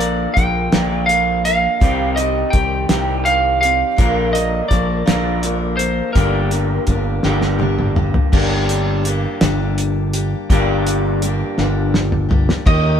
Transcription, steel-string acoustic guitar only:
0.00 0.35 A#3 soft
0.00 0.36 D4 soft
0.00 0.36 A#4 soft
0.35 0.72 F3 medium
0.35 0.72 A#3 medium
0.35 0.72 D4 medium
0.35 0.71 A#4 medium
0.72 1.10 A#2 medium
0.72 1.07 F3 medium
0.72 1.09 A#3 medium
0.72 1.09 D4 medium
0.72 1.09 A#4 medium
1.09 1.45 F3 soft
1.09 1.46 A#3 soft
1.09 1.46 D4 medium
1.09 1.44 A#4 medium
1.46 1.81 A#3 soft
1.46 1.82 D4 soft
1.46 1.82 A#4 soft
1.80 2.17 C3 medium
1.80 2.18 D#3 medium
1.80 2.18 C4 medium
1.80 2.17 D#4 medium
1.80 2.15 G4 medium
2.16 2.53 C4 soft
2.16 2.54 D#4 medium
2.16 2.53 G4 soft
2.53 2.90 D#3 medium
2.53 2.89 C4 medium
2.53 2.89 D#4 medium
2.53 2.88 G4 medium
2.89 3.27 C3 soft
2.89 3.24 D#3 soft
2.89 3.25 C4 medium
2.89 3.26 D#4 medium
2.89 3.26 G4 medium
3.25 3.62 D#3 medium
3.25 3.62 C4 medium
3.25 3.62 D#4 medium
3.25 3.60 G4 medium
3.61 3.98 C4 soft
3.61 3.98 D#4 soft
3.61 3.98 G4 soft
3.96 4.34 A#2 medium
3.96 4.35 F3 medium
3.96 4.35 A#3 medium
3.96 4.35 D4 medium
3.96 4.32 A#4 medium
4.34 4.68 A#3 soft
4.34 4.71 A#4 medium
4.68 5.06 F3 medium
4.68 5.06 A#3 medium
4.68 5.05 D4 medium
4.68 5.04 A#4 medium
5.06 5.44 A#2 medium
5.06 5.41 F3 medium
5.06 5.42 A#3 medium
5.06 5.43 D4 medium
5.06 5.43 A#4 medium
5.42 5.79 F3 medium
5.42 5.80 A#3 medium
5.42 5.79 D4 medium
5.42 5.77 A#4 medium
5.78 6.15 A#3 soft
5.78 6.15 D4 soft
5.78 6.15 A#4 soft
6.15 6.52 G2 medium
6.15 6.52 D3 medium
6.15 6.52 G3 medium
6.15 6.52 A#3 medium
6.15 6.51 D4 medium
6.15 6.50 G4 medium
6.51 6.86 G3 soft
6.51 6.87 A#3 soft
6.51 6.88 D4 soft
6.51 6.88 G4 medium
6.87 7.24 G3 medium
6.87 7.24 A#3 medium
6.87 7.23 D4 medium
6.87 7.23 G4 medium
7.25 7.62 G2 medium
7.25 7.61 D3 medium
7.25 7.57 G3 medium
7.25 7.59 A#3 medium
7.25 7.60 D4 medium
7.25 7.61 G4 medium
7.59 7.96 G3 medium
7.59 7.97 A#3 medium
7.59 7.95 D4 medium
7.59 7.95 G4 medium
7.96 8.32 G3 soft
7.96 8.32 A#3 soft
7.96 8.33 D4 medium
7.96 8.32 G4 medium
8.32 9.05 G2 medium
8.32 9.05 D3 medium
8.32 9.03 G3 medium
8.32 9.05 A#3 medium
8.32 9.05 D4 loud
8.32 9.07 G4 loud
9.04 9.41 G3 medium
9.04 9.41 A#3 medium
9.04 9.41 D4 medium
9.08 9.40 G4 medium
9.41 10.15 G2 medium
9.41 10.15 D3 medium
9.41 10.16 G3 medium
9.41 10.15 A#3 medium
9.41 10.14 D4 medium
9.41 10.13 G4 medium
10.13 10.50 G3 soft
10.13 10.50 A#3 soft
10.13 10.50 D4 medium
10.13 10.50 G4 medium
10.50 11.22 G2 medium
10.50 11.22 D3 medium
10.50 11.21 G3 medium
10.50 11.22 A#3 loud
10.50 11.23 D4 loud
10.50 11.23 G4 loud
11.22 11.58 G3 medium
11.22 11.58 A#3 medium
11.22 11.57 D4 medium
11.22 11.57 G4 medium
11.58 12.31 G2 medium
11.58 12.31 D3 medium
11.58 12.30 G3 medium
11.58 12.29 A#3 medium
11.58 12.28 D4 medium
11.58 12.27 G4 medium
12.29 12.65 G3 soft
12.29 12.65 A#3 medium
12.29 12.66 D4 medium
12.29 12.65 G4 medium
12.65 13.00 D#3 medium
12.65 13.00 A#3 medium
12.65 13.00 D#4 medium
12.65 13.00 G4 loud

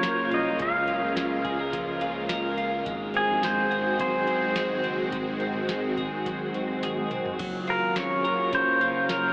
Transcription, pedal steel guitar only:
0.00 0.34 C#5 medium
0.34 0.59 D#5 medium
0.62 1.70 F5 loud
3.17 3.45 G#4 loud
3.44 3.99 C5 medium
4.01 6.79 C5 loud
7.70 7.98 A#4 loud
7.98 8.54 C#5 medium
8.55 9.10 C5 loud
9.11 9.32 A#4 loud

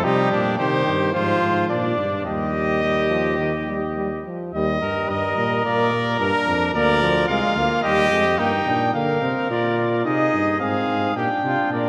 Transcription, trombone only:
0.04 0.58 G3 medium
0.59 1.17 D#3 medium
1.15 1.99 F3 medium
2.28 2.80 G3 medium
2.83 3.10 G3 medium
3.11 3.39 F3 medium
3.39 3.52 D#3 medium
3.68 3.81 G3 medium
3.97 4.10 G3 medium
4.27 4.54 F3 medium
4.55 4.80 G3 medium
4.83 5.64 G3 medium
5.65 5.92 A#3 medium
5.93 6.19 A#3 medium
6.20 6.73 D4 medium
6.76 7.02 A#3 medium
7.03 7.29 F3 medium
7.30 7.59 G#3 medium
7.58 7.84 A#3 medium
7.84 8.11 G3 medium
8.12 8.24 G#3 medium
8.39 8.51 A#3 medium
8.67 8.94 D4 medium
8.94 9.20 A#3 medium
9.22 9.49 C4 medium
9.51 10.05 F4 medium
10.05 10.59 D#4 medium
10.60 11.15 C4 medium
11.16 11.88 D4 medium

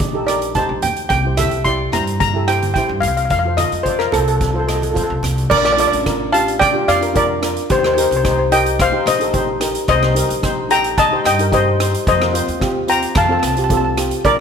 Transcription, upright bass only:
0.00 0.53 A#1 medium
0.69 0.81 A#1 medium
0.82 1.06 D2 medium
1.10 1.45 C2 loud
1.51 1.86 C2 medium
1.92 2.73 G2 loud
2.89 3.01 G2 loud
3.03 3.26 C2 medium
3.30 3.65 F2 loud
3.72 4.06 F2 medium
4.13 4.94 C2 medium
5.10 5.21 C2 loud
5.23 5.46 C2 medium
5.51 5.85 A#1 loud
5.92 6.72 A1 medium
6.88 7.56 F2 medium
7.70 8.04 D#2 loud
8.11 8.90 C2 medium
9.06 9.74 A#1 medium
9.88 10.23 C2 loud
10.29 11.09 A#1 medium
11.24 11.93 G2 medium
12.07 12.41 F2 loud
12.48 13.04 D#2 medium
13.15 13.38 F2 medium
13.43 14.11 C2 medium
14.24 14.40 A#1 medium

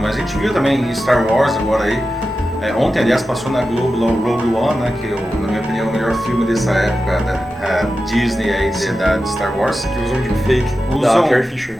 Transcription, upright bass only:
0.00 0.32 G1 medium
0.35 1.07 A1 loud
1.13 1.57 E2 medium
1.59 2.32 A1 medium
2.38 2.81 E2 medium
2.84 3.57 A1 medium
3.62 4.05 E2 medium
4.08 4.81 E2 medium
4.85 5.29 A1 medium
5.33 6.05 D2 medium
6.10 6.54 A1 medium
6.57 7.29 B1 medium
7.35 7.78 E2 loud
7.81 8.53 A1 medium
8.59 9.03 E2 medium
9.06 9.78 C#2 medium
9.84 10.27 G#1 medium
10.30 10.96 F#1 medium

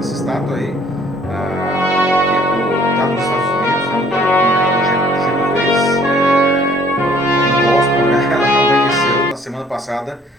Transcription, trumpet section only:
0.00 0.70 G#4 loud
1.24 2.64 F#4 loud
2.68 3.16 A#4 loud
3.16 3.60 F#4 loud
3.63 3.86 A#4 loud
3.87 3.98 A#4 medium
4.12 5.51 F#4 loud
5.55 5.99 A#4 loud
6.03 6.94 C#5 loud
6.98 8.36 F4 loud
8.40 8.85 G#4 loud
8.89 9.31 F4 loud

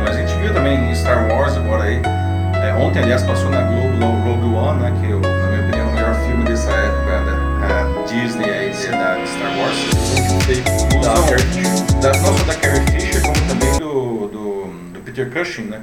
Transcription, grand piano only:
0.07 0.54 D#5 loud
0.56 1.03 E5 medium
1.05 1.32 E5 medium
1.30 1.77 D#5 medium
2.04 2.55 F#5 loud
2.53 3.00 E5 medium
3.03 3.29 D#5 medium
3.28 3.53 C#5 medium
3.52 4.03 E5 medium
4.01 4.96 F#5 medium
5.23 5.70 C#5 loud
5.73 5.99 D#5 medium
5.97 6.44 E5 loud
6.46 6.73 D#5 medium
6.71 7.73 C#5 loud
7.69 8.16 B4 medium
8.43 8.90 D#5 medium
8.92 9.63 F5 loud

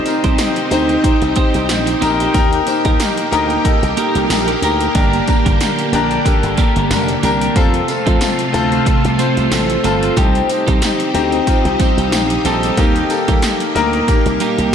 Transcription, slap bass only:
0.24 0.35 C2 medium
0.71 0.96 D2 medium
1.22 1.33 C2 medium
1.55 1.69 C2 medium
1.69 1.94 A#1 medium
2.02 2.26 A#1 loud
2.35 2.59 D#2 loud
2.85 2.96 D#2 loud
3.32 3.57 D2 loud
3.83 3.94 C2 medium
4.15 4.26 C2 medium
4.30 4.54 A#1 medium
4.62 4.87 D2 medium
4.95 5.20 G1 medium
5.46 5.57 G1 loud
5.92 6.17 A#1 loud
6.43 6.54 G1 medium
6.76 6.87 G1 loud
6.90 7.15 F1 medium
7.23 7.48 C2 loud
7.56 7.80 F2 loud
8.07 8.18 F2 loud
8.54 8.78 D2 medium
9.05 9.16 C2 loud
9.37 9.48 C2 medium
9.51 9.76 A1 loud
9.84 10.09 G1 medium
10.17 10.41 C2 loud
10.68 10.79 C2 medium
11.14 11.39 D2 medium
11.65 11.76 C2 medium
11.97 12.12 C2 medium
12.12 12.37 A#1 medium
12.45 12.69 A#1 loud
12.77 13.02 D#2 loud
13.28 13.39 D#2 loud
13.75 14.00 D2 medium
14.26 14.37 C2 medium
14.58 14.69 C2 medium

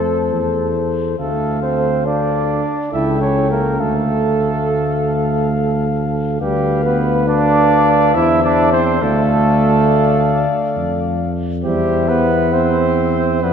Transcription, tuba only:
0.00 0.33 F2 soft
0.31 1.19 E2 soft
1.19 2.62 D2 soft
2.94 3.82 C#2 soft
3.80 6.40 D2 soft
6.41 8.16 D2 medium
8.15 9.02 E2 medium
9.02 10.46 D2 medium
10.76 11.66 F2 medium
11.64 13.44 E2 medium
13.43 13.53 F2 medium

